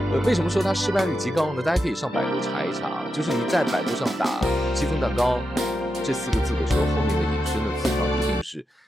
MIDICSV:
0, 0, Header, 1, 7, 480
1, 0, Start_track
1, 0, Tempo, 760456
1, 1352, Time_signature, 6, 3, 24, 8
1, 5312, End_track
2, 0, Start_track
2, 0, Title_t, "String section"
2, 0, Program_c, 0, 48
2, 3762, Note_on_c, 0, 70, 79
2, 3765, Note_on_c, 0, 65, 60
2, 3765, Note_on_c, 0, 67, 66
2, 4211, Note_off_c, 0, 70, 0
2, 4213, Note_off_c, 0, 65, 0
2, 4213, Note_off_c, 0, 67, 0
2, 4239, Note_on_c, 0, 69, 92
2, 4243, Note_on_c, 0, 66, 63
2, 4244, Note_on_c, 0, 60, 64
2, 4714, Note_off_c, 0, 69, 0
2, 4720, Note_on_c, 0, 72, 84
2, 4930, Note_off_c, 0, 66, 0
2, 4931, Note_off_c, 0, 60, 0
2, 4955, Note_off_c, 0, 72, 0
2, 4955, Note_on_c, 0, 69, 72
2, 4956, Note_on_c, 0, 74, 92
2, 4957, Note_on_c, 0, 66, 78
2, 5312, Note_off_c, 0, 66, 0
2, 5312, Note_off_c, 0, 69, 0
2, 5312, Note_off_c, 0, 74, 0
2, 5312, End_track
3, 0, Start_track
3, 0, Title_t, "Grand piano"
3, 0, Program_c, 1, 0
3, 0, Note_on_c, 1, 43, 46
3, 0, Note_on_c, 1, 55, 63
3, 0, Note_on_c, 1, 62, 58
3, 0, Note_on_c, 1, 65, 55
3, 0, Note_on_c, 1, 71, 69
3, 20, Control_c, 1, 64, 127
3, 464, Note_off_c, 1, 55, 0
3, 467, Note_off_c, 1, 62, 0
3, 468, Note_off_c, 1, 65, 0
3, 492, Note_off_c, 1, 71, 0
3, 603, Note_off_c, 1, 43, 0
3, 623, Note_on_c, 1, 55, 55
3, 625, Note_on_c, 1, 62, 49
3, 629, Note_on_c, 1, 65, 51
3, 635, Note_on_c, 1, 69, 49
3, 674, Note_off_c, 1, 69, 0
3, 674, Note_on_c, 1, 71, 62
3, 1187, Note_off_c, 1, 55, 0
3, 1189, Note_off_c, 1, 62, 0
3, 1191, Note_off_c, 1, 65, 0
3, 1213, Note_off_c, 1, 71, 0
3, 1342, Note_on_c, 1, 55, 61
3, 1348, Note_on_c, 1, 60, 53
3, 1350, Note_on_c, 1, 48, 46
3, 1351, Note_on_c, 1, 64, 57
3, 1357, Note_on_c, 1, 70, 66
3, 1361, Control_c, 1, 64, 0
3, 1485, Control_c, 1, 64, 127
3, 1908, Note_off_c, 1, 55, 0
3, 1910, Note_off_c, 1, 60, 0
3, 1912, Note_off_c, 1, 64, 0
3, 1915, Note_off_c, 1, 70, 0
3, 2047, Note_off_c, 1, 48, 0
3, 2066, Note_on_c, 1, 55, 65
3, 2072, Note_on_c, 1, 60, 60
3, 2076, Note_on_c, 1, 64, 57
3, 2080, Note_on_c, 1, 70, 74
3, 2629, Note_off_c, 1, 55, 0
3, 2632, Note_off_c, 1, 60, 0
3, 2634, Note_off_c, 1, 64, 0
3, 2636, Note_off_c, 1, 70, 0
3, 2782, Note_on_c, 1, 55, 88
3, 2787, Note_on_c, 1, 60, 74
3, 2790, Note_on_c, 1, 48, 66
3, 2793, Note_on_c, 1, 65, 76
3, 2795, Note_on_c, 1, 70, 94
3, 2801, Control_c, 1, 64, 0
3, 2918, Control_c, 1, 64, 127
3, 3347, Note_off_c, 1, 55, 0
3, 3350, Note_off_c, 1, 60, 0
3, 3352, Note_off_c, 1, 65, 0
3, 3353, Note_off_c, 1, 70, 0
3, 3486, Note_off_c, 1, 48, 0
3, 3505, Note_on_c, 1, 55, 72
3, 3512, Note_on_c, 1, 60, 70
3, 3515, Note_on_c, 1, 65, 69
3, 3519, Note_on_c, 1, 70, 86
3, 4068, Note_off_c, 1, 55, 0
3, 4071, Note_off_c, 1, 60, 0
3, 4073, Note_off_c, 1, 65, 0
3, 4075, Note_off_c, 1, 70, 0
3, 4227, Note_on_c, 1, 57, 70
3, 4229, Note_on_c, 1, 62, 68
3, 4232, Note_on_c, 1, 50, 59
3, 4235, Note_on_c, 1, 66, 64
3, 4239, Control_c, 1, 64, 0
3, 4239, Note_on_c, 1, 72, 78
3, 4357, Control_c, 1, 64, 127
3, 4788, Note_off_c, 1, 57, 0
3, 4789, Note_off_c, 1, 62, 0
3, 4792, Note_off_c, 1, 66, 0
3, 4794, Note_off_c, 1, 72, 0
3, 4925, Note_off_c, 1, 50, 0
3, 4947, Note_on_c, 1, 57, 70
3, 4949, Note_on_c, 1, 62, 65
3, 4952, Note_on_c, 1, 66, 61
3, 4959, Note_on_c, 1, 72, 74
3, 5312, Note_off_c, 1, 57, 0
3, 5312, Note_off_c, 1, 62, 0
3, 5312, Note_off_c, 1, 66, 0
3, 5312, Note_off_c, 1, 72, 0
3, 5312, End_track
4, 0, Start_track
4, 0, Title_t, "Tonewheel organ"
4, 0, Program_c, 2, 16
4, 0, Note_on_c, 2, 57, 44
4, 0, Note_on_c, 2, 59, 57
4, 0, Note_on_c, 2, 62, 55
4, 0, Note_on_c, 2, 65, 72
4, 133, Note_on_c, 2, 69, 73
4, 217, Note_off_c, 2, 57, 0
4, 223, Note_off_c, 2, 65, 0
4, 370, Note_on_c, 2, 71, 72
4, 389, Note_off_c, 2, 69, 0
4, 596, Note_off_c, 2, 59, 0
4, 597, Note_off_c, 2, 62, 0
4, 615, Note_on_c, 2, 74, 80
4, 628, Note_off_c, 2, 71, 0
4, 846, Note_off_c, 2, 74, 0
4, 866, Note_on_c, 2, 72, 75
4, 1096, Note_on_c, 2, 69, 70
4, 1116, Note_off_c, 2, 72, 0
4, 1345, Note_on_c, 2, 58, 49
4, 1350, Note_on_c, 2, 62, 43
4, 1350, Note_on_c, 2, 64, 51
4, 1352, Note_off_c, 2, 69, 0
4, 1353, Note_on_c, 2, 67, 69
4, 2528, Note_off_c, 2, 67, 0
4, 2529, Note_off_c, 2, 58, 0
4, 2767, Note_off_c, 2, 62, 0
4, 2768, Note_off_c, 2, 64, 0
4, 2794, Note_on_c, 2, 67, 80
4, 2797, Note_on_c, 2, 58, 60
4, 2799, Note_on_c, 2, 52, 54
4, 2799, Note_on_c, 2, 60, 67
4, 2836, Note_on_c, 2, 53, 73
4, 2837, Note_off_c, 2, 52, 0
4, 4207, Note_off_c, 2, 67, 0
4, 4208, Note_off_c, 2, 58, 0
4, 4209, Note_off_c, 2, 60, 0
4, 4228, Note_off_c, 2, 53, 0
4, 4229, Note_on_c, 2, 50, 60
4, 4229, Note_on_c, 2, 60, 62
4, 4229, Note_on_c, 2, 65, 57
4, 4230, Note_on_c, 2, 57, 56
4, 4269, Note_on_c, 2, 66, 69
4, 4272, Note_off_c, 2, 65, 0
4, 5312, Note_off_c, 2, 50, 0
4, 5312, Note_off_c, 2, 57, 0
4, 5312, Note_off_c, 2, 60, 0
4, 5312, Note_off_c, 2, 66, 0
4, 5312, End_track
5, 0, Start_track
5, 0, Title_t, "French horn section"
5, 0, Program_c, 3, 60
5, 0, Note_on_c, 3, 47, 61
5, 0, Note_on_c, 3, 53, 61
5, 0, Note_on_c, 3, 55, 58
5, 0, Note_on_c, 3, 62, 69
5, 1320, Note_off_c, 3, 53, 0
5, 1336, Note_off_c, 3, 62, 0
5, 1338, Note_off_c, 3, 47, 0
5, 1356, Note_on_c, 3, 58, 61
5, 1358, Note_on_c, 3, 60, 69
5, 1363, Note_on_c, 3, 52, 61
5, 2765, Note_off_c, 3, 55, 0
5, 2781, Note_off_c, 3, 58, 0
5, 2782, Note_off_c, 3, 60, 0
5, 2784, Note_off_c, 3, 52, 0
5, 5312, End_track
6, 0, Start_track
6, 0, Title_t, "Fingered electric bass"
6, 0, Program_c, 4, 33
6, 0, Note_on_c, 4, 31, 88
6, 1113, Note_off_c, 4, 31, 0
6, 1113, Note_on_c, 4, 35, 68
6, 1333, Note_off_c, 4, 35, 0
6, 2793, Note_on_c, 4, 36, 105
6, 3512, Note_off_c, 4, 36, 0
6, 3512, Note_on_c, 4, 34, 86
6, 3966, Note_off_c, 4, 34, 0
6, 3996, Note_on_c, 4, 37, 82
6, 4215, Note_off_c, 4, 37, 0
6, 4231, Note_on_c, 4, 38, 102
6, 4924, Note_off_c, 4, 38, 0
6, 4951, Note_on_c, 4, 36, 85
6, 5312, Note_off_c, 4, 36, 0
6, 5312, End_track
7, 0, Start_track
7, 0, Title_t, "Drums"
7, 152, Note_on_c, 9, 42, 37
7, 215, Note_off_c, 9, 42, 0
7, 383, Note_on_c, 9, 42, 50
7, 446, Note_off_c, 9, 42, 0
7, 625, Note_on_c, 9, 37, 91
7, 626, Note_on_c, 9, 42, 76
7, 688, Note_off_c, 9, 37, 0
7, 690, Note_off_c, 9, 42, 0
7, 867, Note_on_c, 9, 42, 41
7, 930, Note_off_c, 9, 42, 0
7, 1113, Note_on_c, 9, 36, 76
7, 1113, Note_on_c, 9, 42, 56
7, 1176, Note_off_c, 9, 36, 0
7, 1176, Note_off_c, 9, 42, 0
7, 2080, Note_on_c, 9, 38, 45
7, 2143, Note_off_c, 9, 38, 0
7, 2198, Note_on_c, 9, 38, 48
7, 2262, Note_off_c, 9, 38, 0
7, 2316, Note_on_c, 9, 38, 59
7, 2379, Note_off_c, 9, 38, 0
7, 2440, Note_on_c, 9, 38, 61
7, 2503, Note_off_c, 9, 38, 0
7, 2560, Note_on_c, 9, 38, 76
7, 2623, Note_off_c, 9, 38, 0
7, 2680, Note_on_c, 9, 38, 69
7, 2743, Note_off_c, 9, 38, 0
7, 2793, Note_on_c, 9, 36, 92
7, 2795, Note_on_c, 9, 49, 76
7, 2796, Note_on_c, 9, 54, 57
7, 2857, Note_off_c, 9, 36, 0
7, 2858, Note_off_c, 9, 49, 0
7, 2860, Note_off_c, 9, 54, 0
7, 3038, Note_on_c, 9, 42, 43
7, 3101, Note_off_c, 9, 42, 0
7, 3270, Note_on_c, 9, 54, 61
7, 3272, Note_on_c, 9, 42, 62
7, 3333, Note_off_c, 9, 54, 0
7, 3336, Note_off_c, 9, 42, 0
7, 3516, Note_on_c, 9, 38, 105
7, 3517, Note_on_c, 9, 42, 85
7, 3517, Note_on_c, 9, 54, 107
7, 3579, Note_off_c, 9, 38, 0
7, 3580, Note_off_c, 9, 42, 0
7, 3580, Note_off_c, 9, 54, 0
7, 3754, Note_on_c, 9, 42, 51
7, 3760, Note_on_c, 9, 54, 50
7, 3817, Note_off_c, 9, 42, 0
7, 3823, Note_off_c, 9, 54, 0
7, 3996, Note_on_c, 9, 36, 93
7, 3998, Note_on_c, 9, 42, 70
7, 4059, Note_off_c, 9, 36, 0
7, 4061, Note_off_c, 9, 42, 0
7, 4234, Note_on_c, 9, 36, 100
7, 4236, Note_on_c, 9, 42, 77
7, 4242, Note_on_c, 9, 54, 63
7, 4297, Note_off_c, 9, 36, 0
7, 4299, Note_off_c, 9, 42, 0
7, 4305, Note_off_c, 9, 54, 0
7, 4478, Note_on_c, 9, 42, 44
7, 4541, Note_off_c, 9, 42, 0
7, 4708, Note_on_c, 9, 54, 64
7, 4715, Note_on_c, 9, 42, 61
7, 4771, Note_off_c, 9, 54, 0
7, 4778, Note_off_c, 9, 42, 0
7, 4955, Note_on_c, 9, 38, 113
7, 4956, Note_on_c, 9, 42, 96
7, 4958, Note_on_c, 9, 54, 110
7, 5018, Note_off_c, 9, 38, 0
7, 5019, Note_off_c, 9, 42, 0
7, 5021, Note_off_c, 9, 54, 0
7, 5187, Note_on_c, 9, 42, 46
7, 5196, Note_on_c, 9, 54, 53
7, 5250, Note_off_c, 9, 42, 0
7, 5260, Note_off_c, 9, 54, 0
7, 5312, End_track
0, 0, End_of_file